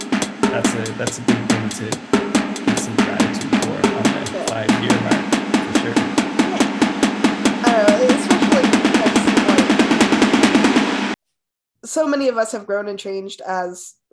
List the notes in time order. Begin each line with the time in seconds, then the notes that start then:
0.01 closed hi-hat
0.12 snare
0.22 kick, closed hi-hat
0.43 cross-stick, snare, closed hi-hat
0.65 kick, snare, closed hi-hat
0.86 closed hi-hat
1.07 kick, closed hi-hat
1.28 snare, closed hi-hat
1.50 kick, snare, closed hi-hat
1.71 closed hi-hat
1.92 kick, closed hi-hat
2.13 cross-stick, snare, closed hi-hat
2.35 kick, snare, closed hi-hat
2.56 closed hi-hat
2.68 snare
2.77 kick, closed hi-hat
2.98 cross-stick, snare, closed hi-hat
3.20 kick, snare, closed hi-hat
3.41 closed hi-hat
3.53 snare
3.62 kick, closed hi-hat
3.84 cross-stick, snare, closed hi-hat
4.05 kick, snare, closed hi-hat
4.26 closed hi-hat
4.48 kick, closed hi-hat
4.69 snare, closed hi-hat
4.90 kick, snare, closed hi-hat
5.11 snare, closed hi-hat
5.33 kick, snare, closed hi-hat
5.54 snare, closed hi-hat
5.75 kick, snare, closed hi-hat
5.96 snare, closed hi-hat
6.18 kick, snare, closed hi-hat
6.39 snare, closed hi-hat
6.60 kick, snare, closed hi-hat
6.82 snare, closed hi-hat
7.03 kick, snare, closed hi-hat
7.24 snare, closed hi-hat
7.45 kick, snare, closed hi-hat
7.67 snare, closed hi-hat
7.88 kick, snare, closed hi-hat
8.09 snare, closed hi-hat
8.31 kick, snare, closed hi-hat
8.42 snare
8.52 snare, closed hi-hat
8.64 snare
8.73 kick, snare, closed hi-hat
8.85 snare
8.94 snare, closed hi-hat
9.06 snare
9.16 kick, snare, closed hi-hat
9.27 snare
9.37 snare, closed hi-hat
9.49 snare
9.58 kick, snare, closed hi-hat
9.70 snare
9.79 snare, closed hi-hat
9.91 snare
10.01 kick, snare, closed hi-hat
10.12 snare
10.22 snare, closed hi-hat
10.33 snare
10.43 kick, snare, closed hi-hat
10.55 snare
10.64 snare, closed hi-hat
10.76 snare